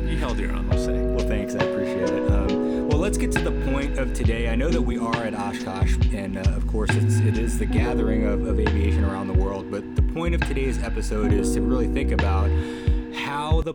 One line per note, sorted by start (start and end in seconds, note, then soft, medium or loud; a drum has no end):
0.00 0.24 G#1 medium
0.00 7.78 G#3 soft
0.00 0.73 B3 soft
0.00 2.06 D#4 medium
0.00 0.73 F#4 medium
0.00 0.68 A#4 medium
0.00 2.03 B4 medium
0.28 0.68 F#1 medium
0.28 shaker soft
0.71 1.38 G#1 loud
0.71 2.48 B3 medium
0.71 1.57 F#4 medium
0.71 4.21 A#4 medium
0.71 1.55 D#5 loud
0.71 kick loud
0.71 closed hi-hat medium
1.19 closed hi-hat soft
1.19 shaker soft
1.59 2.02 F#4 medium
1.59 2.05 C#5 loud
1.59 cross-stick loud
1.59 closed hi-hat medium
2.03 2.25 D#4 medium
2.03 2.23 B4 medium
2.03 shaker medium
2.29 2.46 A#1 medium
2.29 kick loud
2.47 4.68 B3 medium
2.47 6.84 G#4 medium
2.47 closed hi-hat medium
2.75 2.82 G#1 soft
2.91 3.33 G#1 medium
2.91 kick medium
2.91 closed hi-hat soft
2.91 shaker soft
3.36 3.77 G#1 medium
3.36 cross-stick loud
3.36 closed hi-hat medium
3.82 4.22 F#1 medium
3.82 shaker soft
4.24 4.91 G#1 loud
4.24 kick loud
4.24 closed hi-hat medium
4.69 5.97 A#3 medium
4.69 5.97 B3 medium
4.69 5.98 F#4 medium
4.69 closed hi-hat soft
4.69 shaker soft
5.13 cross-stick loud
5.13 closed hi-hat medium
5.59 shaker medium
5.82 5.99 A#1 medium
5.82 kick medium
6.01 kick loud
6.01 closed hi-hat medium
6.28 6.35 G#1 soft
6.44 6.86 G#1 medium
6.44 kick medium
6.44 closed hi-hat soft
6.44 shaker soft
6.89 7.31 G#2 loud
6.89 7.29 A#3 soft
6.89 7.30 B3 soft
6.89 7.30 F#4 medium
6.89 cross-stick loud
6.89 closed hi-hat medium
7.35 7.75 G#1 medium
7.35 shaker soft
7.71 11.22 B3 medium
7.76 8.44 G#1 loud
7.76 11.25 D#4 medium
7.76 kick loud
7.81 11.28 F#4 medium
7.86 11.30 A#4 medium
8.49 8.65 B1 loud
8.67 9.07 D#2 loud
8.67 cross-stick loud
9.35 kick medium
9.98 kick medium
10.26 10.41 B1 medium
10.42 10.83 G#1 medium
10.42 cross-stick medium
10.87 11.28 F#1 medium
11.23 13.62 B3 medium
11.29 11.97 G#1 loud
11.29 13.62 D#4 medium
11.29 kick loud
11.34 13.62 F#4 medium
11.39 13.62 A#4 medium
12.02 12.18 B1 medium
12.19 12.60 D#2 medium
12.19 cross-stick loud
12.87 kick medium
13.51 kick medium